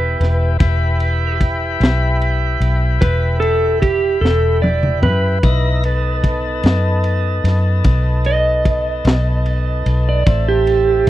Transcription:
0.00 0.17 E1 medium
0.00 0.57 B3 medium
0.00 0.57 E4 medium
0.00 0.57 G4 medium
0.00 1.37 B4 medium
0.20 0.57 E1 medium
0.20 snare soft
0.20 ride medium
0.59 1.77 E1 medium
0.59 5.39 E4 medium
0.59 5.38 G4 medium
0.59 5.38 B4 medium
0.59 kick loud
0.59 ride medium
1.00 ride medium
1.41 kick medium
1.41 ride medium
1.80 2.57 B1 medium
1.80 snare loud
1.80 ride medium
2.22 ride medium
2.60 2.98 B1 medium
2.60 ride medium
3.01 4.18 E1 medium
3.01 3.40 B4 medium
3.01 kick loud
3.01 ride medium
3.40 3.80 A4 medium
3.40 ride medium
3.82 4.21 G4 medium
3.82 kick medium
3.82 ride medium
4.21 5.04 E1 medium
4.21 4.61 A4 medium
4.21 snare medium
4.62 5.01 D5 medium
4.62 high tom medium
4.83 mid tom medium
5.02 5.40 F#2 medium
5.02 6.60 B4 medium
5.02 mid tom loud
5.43 6.60 B1 medium
5.43 5.84 D#4 medium
5.43 5.84 E4 medium
5.43 5.84 A#5 medium
5.43 kick loud
5.43 ride medium
5.84 10.24 B3 medium
5.84 10.24 D#4 medium
5.84 10.24 A4 medium
5.84 ride medium
6.24 kick medium
6.24 ride medium
6.63 7.40 F#2 medium
6.63 snare loud
6.63 ride medium
7.04 ride medium
7.44 7.81 F#2 medium
7.44 snare soft
7.44 ride medium
7.84 9.02 B1 medium
7.84 kick loud
7.84 ride medium
8.24 10.03 D#5 medium
8.24 ride medium
8.65 kick medium
8.65 ride medium
9.05 9.82 B1 medium
9.05 snare loud
9.05 ride medium
9.46 ride medium
9.86 10.23 B1 medium
9.86 ride medium
10.09 10.47 D5 medium
10.26 11.09 A1 medium
10.26 11.09 C4 medium
10.26 11.09 E4 medium
10.26 11.09 A4 medium
10.26 kick loud
10.26 ride medium
10.48 11.06 G4 loud
10.67 ride medium

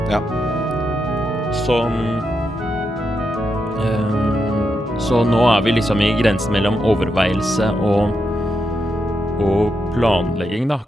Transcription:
0.00 0.16 A1 medium
0.00 0.16 A2 medium
0.00 0.19 E3 medium
0.11 0.28 G#4 medium
0.30 0.54 B1 medium
0.30 0.54 B2 medium
0.30 1.62 D#3 medium
0.30 0.46 F#4 medium
0.30 1.62 D#5 medium
0.49 0.66 E4 medium
0.69 0.92 C#2 medium
0.69 0.92 C#3 medium
0.69 0.92 F#4 medium
1.07 1.30 B1 medium
1.07 1.31 B2 medium
1.07 1.23 G#4 medium
1.26 1.42 A4 medium
1.45 1.69 A1 medium
1.45 1.69 A2 medium
1.45 1.69 F#4 medium
1.84 2.07 G#1 medium
1.84 2.07 G#2 medium
1.84 2.49 E3 medium
1.84 2.08 G#4 medium
1.84 2.00 E5 medium
2.02 2.19 D#5 medium
2.22 2.46 C#2 medium
2.22 2.46 C#3 medium
2.22 3.86 E4 medium
2.22 2.46 E5 medium
2.60 2.84 B1 medium
2.60 2.84 B2 medium
2.60 2.84 G#3 medium
2.60 2.84 F#5 medium
2.98 3.22 G#1 medium
2.98 3.22 G#2 medium
2.98 3.22 B3 medium
2.98 3.15 E5 medium
3.18 3.34 D#5 medium
3.36 3.60 A1 medium
3.36 3.60 A2 medium
3.36 4.02 A3 medium
3.36 3.52 C#5 medium
3.55 3.71 B4 medium
3.74 3.98 B1 medium
3.74 3.98 B2 medium
3.74 3.98 C#5 medium
4.12 4.36 C#2 medium
4.12 4.36 C#3 medium
4.12 4.78 G#3 medium
4.12 4.78 C#4 medium
4.12 4.29 D#5 medium
4.33 4.48 E5 medium
4.51 4.74 D#2 medium
4.51 4.74 D#3 medium
4.51 4.74 C#5 medium
4.88 5.12 A1 medium
4.88 5.12 A2 medium
4.88 5.53 F#3 medium
4.88 5.53 D#4 medium
4.88 5.05 B4 medium
5.07 5.24 C#5 medium
5.26 5.50 B1 medium
5.26 5.50 B2 medium
5.26 5.50 D#5 medium
5.64 6.30 A1 medium
5.64 6.30 A2 medium
5.64 6.30 E3 medium
5.64 6.30 C#4 medium
5.64 5.88 E5 medium
6.02 6.18 D#5 medium
6.21 6.38 C#5 medium
6.40 6.64 B1 medium
6.40 6.64 B2 medium
6.40 7.06 G#3 medium
6.40 7.06 B3 medium
6.40 6.57 B4 medium
6.59 6.76 A4 medium
6.79 7.03 C#2 medium
6.79 7.03 C#3 medium
6.79 7.03 B4 medium
7.17 7.41 B1 medium
7.17 7.41 B2 medium
7.17 7.84 F#3 medium
7.17 7.84 D#4 medium
7.17 7.34 C#5 medium
7.37 7.53 D#5 medium
7.56 7.80 G#1 medium
7.56 7.80 G#2 medium
7.56 7.80 B4 medium
7.94 10.28 E1 medium
7.94 10.28 E2 medium
7.94 8.61 G#3 medium
7.94 10.28 E4 medium
7.94 10.28 G#4 medium
8.71 8.88 B3 medium
8.91 9.08 A3 medium
9.10 9.27 G#3 medium
9.30 9.47 F#3 medium
9.48 9.65 E3 medium
9.68 9.85 F#3 soft
9.88 10.05 G#3 medium
10.07 10.24 F#3 medium
10.26 10.43 G#3 medium
10.46 10.59 A3 medium

